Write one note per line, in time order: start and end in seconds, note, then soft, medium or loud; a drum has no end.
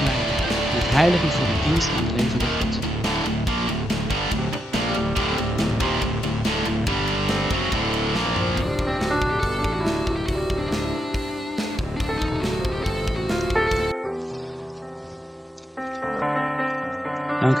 0.05 0.23 D1 loud
0.05 0.14 D2 medium
0.05 0.15 A2 loud
0.05 0.43 D5 medium
0.05 kick loud
0.05 crash medium
0.14 0.22 D2 medium
0.14 0.23 A2 medium
0.23 0.29 D2 medium
0.23 0.31 A2 medium
0.28 0.45 D1 medium
0.28 0.37 D2 medium
0.28 0.39 A2 medium
0.28 crash medium
0.37 0.45 D2 medium
0.37 0.46 A2 medium
0.37 kick medium
0.42 0.53 D2 medium
0.42 0.53 A2 medium
0.42 0.49 C5 medium
0.48 0.66 D1 loud
0.48 1.51 D5 medium
0.48 snare loud
0.48 crash medium
0.53 0.60 D2 medium
0.53 0.61 A2 medium
0.60 0.68 D2 medium
0.60 0.69 A2 medium
0.68 0.87 D1 medium
0.68 0.76 D2 medium
0.68 0.76 A2 loud
0.68 crash medium
0.76 0.82 D2 medium
0.76 0.84 A2 medium
0.81 0.90 D2 medium
0.81 0.91 A2 medium
0.81 kick medium
0.92 1.08 D1 medium
0.92 0.98 D2 medium
0.92 0.99 A2 medium
0.92 kick loud
0.92 snare medium
0.99 1.06 D2 medium
0.99 1.07 A2 medium
1.07 1.14 D2 medium
1.07 1.14 A2 medium
1.12 1.29 D1 medium
1.12 1.21 D2 medium
1.12 1.22 A2 medium
1.12 high tom medium
1.22 1.29 D2 medium
1.22 1.30 A2 medium
1.29 1.37 D2 medium
1.29 1.37 A2 medium
1.33 1.50 A1 medium
1.33 1.44 D2 medium
1.33 mid tom medium
1.38 1.45 A2 medium
1.45 1.52 D2 medium
1.45 1.52 A2 medium
1.45 mid tom loud
1.52 1.71 D1 medium
1.52 1.60 D2 medium
1.52 1.60 A2 medium
1.52 floor tom loud
1.60 1.68 D2 medium
1.60 1.68 A2 medium
1.66 1.76 D2 medium
1.66 1.76 A2 medium
1.66 floor tom medium
1.76 1.96 D1 medium
1.76 1.97 D2 medium
1.76 1.97 A2 loud
1.76 1.98 D3 loud
1.76 kick loud
1.76 ride loud
1.97 2.17 D1 medium
1.97 2.15 D2 medium
1.97 2.15 A2 medium
1.97 ride medium
2.19 2.39 D1 medium
2.19 2.36 D2 medium
2.19 2.37 A2 medium
2.19 snare loud
2.19 ride loud
2.40 2.60 D#1 medium
2.40 2.61 D#2 medium
2.40 2.61 A#2 medium
2.40 2.62 D#3 medium
2.40 kick loud
2.40 ride medium
2.61 2.82 D1 medium
2.61 2.79 D2 medium
2.61 2.79 A2 medium
2.61 kick loud
2.61 ride loud
2.82 3.03 D1 medium
2.82 3.00 D2 medium
2.82 3.01 A2 medium
2.82 ride medium
3.04 3.24 D1 medium
3.04 3.25 D2 loud
3.04 3.25 A2 loud
3.04 3.25 D3 loud
3.04 snare loud
3.04 ride loud
3.25 3.45 D1 medium
3.25 3.43 D2 medium
3.25 3.43 A2 medium
3.25 ride medium
3.47 3.67 A#1 medium
3.47 3.68 A#2 medium
3.47 3.68 F3 loud
3.47 3.68 A#3 loud
3.47 kick loud
3.47 ride loud
3.67 3.88 D1 medium
3.67 3.85 D2 medium
3.67 3.85 A2 medium
3.67 ride medium
3.89 4.09 D1 medium
3.89 4.07 D2 medium
3.89 4.07 A2 medium
3.89 snare loud
3.89 ride loud
4.10 4.30 G1 medium
4.10 4.31 G2 medium
4.10 4.31 D3 medium
4.10 4.32 G3 loud
4.10 kick loud
4.10 ride medium
4.31 4.51 D1 medium
4.31 4.49 D2 medium
4.31 4.49 A2 medium
4.31 kick medium
4.31 ride loud
4.53 muted fingered electric bass stroke soft
4.53 muted distorted electric guitar stroke medium
4.53 ride medium
4.73 4.94 A#1 loud
4.73 4.95 A#2 medium
4.73 4.95 F3 loud
4.73 4.95 A#3 loud
4.73 snare loud
4.73 ride loud
4.94 5.16 D1 medium
4.94 5.13 D2 medium
4.94 5.13 A2 medium
4.94 ride medium
5.16 5.37 D1 medium
5.16 5.37 D2 loud
5.16 5.37 A2 loud
5.16 5.38 D3 loud
5.16 kick loud
5.16 ride loud
5.38 5.59 D1 medium
5.38 5.55 D2 medium
5.38 5.56 A2 medium
5.38 ride medium
5.58 5.80 D1 medium
5.58 5.76 D2 medium
5.58 5.77 A2 medium
5.58 snare loud
5.58 ride loud
5.80 6.00 D#1 medium
5.80 6.01 D#2 loud
5.80 6.02 A#2 medium
5.80 6.02 D#3 loud
5.80 kick loud
5.80 ride medium
6.02 6.22 D1 medium
6.02 6.19 D2 medium
6.02 6.19 A2 medium
6.02 kick loud
6.02 ride loud
6.23 6.43 D1 medium
6.23 6.40 D2 medium
6.23 6.40 A2 medium
6.23 ride medium
6.45 6.65 D1 medium
6.45 6.65 D2 medium
6.45 6.66 A2 loud
6.45 6.66 D3 loud
6.45 snare loud
6.45 ride loud
6.65 6.86 D1 medium
6.65 6.83 D2 medium
6.65 6.83 A2 medium
6.65 ride medium
6.87 7.47 G1 loud
6.87 7.50 G2 medium
6.87 7.51 D3 loud
6.87 7.51 G3 loud
6.87 kick loud
6.87 ride loud
7.08 ride medium
7.29 snare loud
7.29 ride loud
7.50 7.70 F#1 medium
7.50 7.71 F#2 medium
7.50 7.72 C#3 medium
7.50 7.72 F#3 loud
7.50 kick loud
7.50 ride medium
7.72 8.12 D1 medium
7.72 8.14 D2 medium
7.72 8.14 A2 medium
7.72 8.15 D3 loud
7.72 kick loud
7.72 ride loud
7.94 ride medium
8.15 8.54 A#1 loud
8.15 8.57 A#2 loud
8.15 8.57 F3 loud
8.15 8.58 A#3 loud
8.15 snare medium
8.26 high tom medium
8.36 mid tom medium
8.47 floor tom medium
8.56 8.77 D1 medium
8.56 8.97 D4 medium
8.56 kick loud
8.56 open hi-hat medium
8.79 8.99 D#1 medium
8.79 kick medium
8.99 9.20 D1 medium
8.99 9.31 F#4 medium
8.99 snare loud
8.99 open hi-hat medium
9.22 9.42 D1 medium
9.22 kick medium
9.31 9.40 G4 medium
9.40 9.63 G1 medium
9.40 9.73 A4 loud
9.40 kick loud
9.40 open hi-hat medium
9.64 9.84 A1 medium
9.64 kick loud
9.74 10.16 F#4 medium
9.85 10.05 D1 medium
9.85 snare loud
9.85 open hi-hat medium
10.07 10.27 D1 medium
10.07 kick medium
10.16 10.26 G4 medium
10.27 10.48 D1 medium
10.27 10.57 F#4 medium
10.27 kick loud
10.27 open hi-hat medium
10.50 10.70 D1 medium
10.50 kick medium
10.59 10.68 D4 medium
10.69 10.91 D1 medium
10.69 11.73 D4 medium
10.69 snare loud
10.69 open hi-hat soft
11.14 kick loud
11.14 open hi-hat soft
11.58 snare loud
11.58 open hi-hat soft
11.79 11.98 D1 medium
11.79 kick medium
11.97 12.20 D1 medium
11.97 12.18 D4 medium
11.97 kick loud
11.97 open hi-hat medium
12.18 12.42 D#1 medium
12.18 12.42 D#4 medium
12.18 kick medium
12.40 12.63 D1 medium
12.40 12.72 F#4 medium
12.40 snare loud
12.40 open hi-hat medium
12.65 12.84 D1 medium
12.65 kick medium
12.73 12.83 G4 medium
12.84 13.06 G1 medium
12.84 13.14 A4 medium
12.84 kick loud
12.84 open hi-hat medium
13.07 13.27 A1 medium
13.07 kick loud
13.16 13.58 F#4 medium
13.29 13.48 D1 medium
13.29 snare loud
13.29 open hi-hat medium
13.50 13.70 D1 medium
13.50 kick medium
13.58 13.67 G4 medium
13.68 13.91 D1 medium
13.68 13.92 A4 medium
13.68 kick loud
13.68 open hi-hat medium